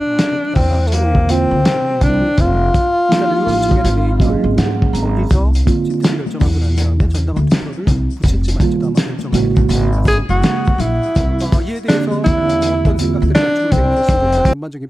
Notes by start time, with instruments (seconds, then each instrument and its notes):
Already playing: tenor saxophone D4
0.19 snare, closed hi-hat
0.55 upright bass E2, tenor saxophone C4, kick, open hi-hat
0.87 tenor saxophone A3
0.92 tenor saxophone A#3, closed hi-hat
1.15 kick
1.27 tine electric piano D3 A#3 C4 F4, tenor saxophone C4, closed hi-hat
1.51 upright bass D2
1.65 snare, closed hi-hat
2.01 upright bass C2, tenor saxophone D4, kick, closed hi-hat
2.38 upright bass F1, tenor saxophone F4, kick, closed hi-hat
2.74 kick, closed hi-hat
3.09 tine electric piano F3 A#3 D#4 F4, snare, closed hi-hat
3.18 tine electric piano G4
3.47 upright bass A1, open hi-hat
3.71 kick, closed hi-hat
3.84 upright bass G#1, closed hi-hat
4.20 tine electric piano F#3 A#3 C#4 F#4 D#5, kick, closed hi-hat
4.30 tine electric piano G#4
4.44 upright bass G#1
4.57 upright bass G#2, tine electric piano F#5, snare, closed hi-hat
4.82 kick
4.93 upright bass G#1, tine electric piano A#5, closed hi-hat
5.30 upright bass C2, kick, closed hi-hat, shaker
5.53 closed hi-hat, shaker
5.65 tine electric piano D3 A#3 C4 F4, kick, closed hi-hat, high conga, shaker
5.90 shaker
6.02 snare, closed hi-hat, shaker
6.26 high conga, shaker
6.40 upright bass E2, kick, open hi-hat, low conga, shaker
6.63 shaker
6.77 closed hi-hat, high conga, shaker
7.00 kick, shaker
7.12 closed hi-hat, shaker
7.36 upright bass D2, high conga, shaker
7.50 snare, closed hi-hat, shaker
7.72 shaker
7.87 upright bass C2, kick, closed hi-hat, low conga, shaker
8.10 shaker
8.22 upright bass F1, kick, closed hi-hat, shaker
8.46 closed hi-hat, shaker
8.59 tine electric piano D#3 G3 A#3 F4, kick, closed hi-hat, high conga, shaker
8.83 shaker
8.95 snare, closed hi-hat, shaker
9.19 high conga, shaker
9.31 upright bass A1, tine electric piano C#3 G#3 A#3 F#4, closed hi-hat, low conga, shaker
9.56 kick, shaker
9.69 upright bass G#1, closed hi-hat, high conga, shaker
9.93 shaker
10.05 tenor saxophone G#4, kick, closed hi-hat, shaker
10.29 upright bass F#1, tenor saxophone F#4, high conga, shaker
10.41 tine electric piano C#3 G#3 A#3 F#4, snare, closed hi-hat, shaker
10.65 kick, shaker
10.78 upright bass A#1, tenor saxophone E4, closed hi-hat, low conga, shaker
11.03 shaker
11.15 upright bass C2, kick, closed hi-hat, shaker
11.39 closed hi-hat, shaker
11.52 kick, closed hi-hat, high conga, shaker
11.75 shaker
11.88 tine electric piano D3 A#3 C4 G4, tenor saxophone D4, snare, closed hi-hat, shaker
12.11 high conga, shaker
12.24 upright bass E2, tenor saxophone E4, kick, closed hi-hat, low conga, shaker
12.49 closed hi-hat, shaker
12.61 closed hi-hat, high conga, shaker
12.85 kick, shaker
12.98 tine electric piano D3 A#3 C4, closed hi-hat, shaker
13.02 tine electric piano F4
13.22 upright bass D2, high conga, shaker
13.35 tenor saxophone D4, snare, closed hi-hat, shaker
13.59 shaker
13.72 upright bass C2, tenor saxophone C4, kick, closed hi-hat, low conga, shaker
13.96 shaker
14.09 upright bass F1, kick, closed hi-hat, shaker
14.32 closed hi-hat, shaker
14.44 tine electric piano D#3 G3 A3 F4, kick, closed hi-hat, high conga, shaker